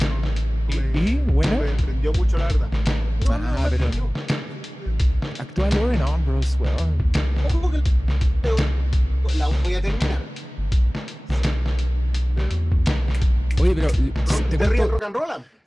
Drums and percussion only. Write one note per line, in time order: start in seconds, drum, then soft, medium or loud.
0.00 snare loud
0.00 closed hi-hat medium
0.23 snare soft
0.36 closed hi-hat medium
0.72 closed hi-hat medium
0.94 snare soft
1.07 closed hi-hat medium
1.29 kick medium
1.43 snare loud
1.43 closed hi-hat medium
1.65 snare soft
1.79 kick medium
1.79 closed hi-hat medium
2.14 kick loud
2.14 closed hi-hat medium
2.37 snare soft
2.50 kick medium
2.50 closed hi-hat medium
2.72 snare soft
2.86 snare loud
2.86 closed hi-hat medium
3.22 kick medium
3.22 closed hi-hat medium
3.57 open hi-hat medium
3.80 snare soft
3.92 closed hi-hat medium
4.15 snare soft
4.28 snare loud
4.28 closed hi-hat medium
4.64 closed hi-hat medium
5.00 kick loud
5.00 closed hi-hat medium
5.22 snare soft
5.35 closed hi-hat medium
5.58 snare soft
5.71 snare loud
5.71 closed hi-hat medium
5.94 snare soft
6.07 closed hi-hat medium
6.42 closed hi-hat medium
6.65 snare soft
6.78 closed hi-hat medium
7.00 kick medium
7.14 snare loud
7.14 closed hi-hat medium
7.37 snare soft
7.50 kick medium
7.50 closed hi-hat medium
7.86 kick loud
7.86 closed hi-hat medium
8.08 snare soft
8.21 kick medium
8.21 closed hi-hat medium
8.44 snare soft
8.57 snare loud
8.57 closed hi-hat medium
8.93 kick medium
8.93 closed hi-hat medium
9.29 open hi-hat medium
9.51 snare soft
9.65 closed hi-hat medium
9.87 snare soft
10.01 snare loud
10.01 closed hi-hat medium
10.36 closed hi-hat medium
10.72 kick loud
10.72 closed hi-hat medium
10.95 snare soft
11.08 closed hi-hat medium
11.30 snare soft
11.43 snare loud
11.43 closed hi-hat medium
11.66 snare soft
11.79 closed hi-hat medium
12.14 closed hi-hat medium
12.38 snare soft
12.51 closed hi-hat medium
12.72 kick medium
12.86 snare loud
12.86 closed hi-hat medium
13.08 snare soft
13.22 kick medium
13.22 closed hi-hat medium
13.57 kick loud
13.57 closed hi-hat medium
13.80 snare soft
13.94 kick medium
13.94 closed hi-hat medium
14.16 snare soft
14.29 snare loud
14.29 closed hi-hat medium
14.65 kick medium
14.65 closed hi-hat medium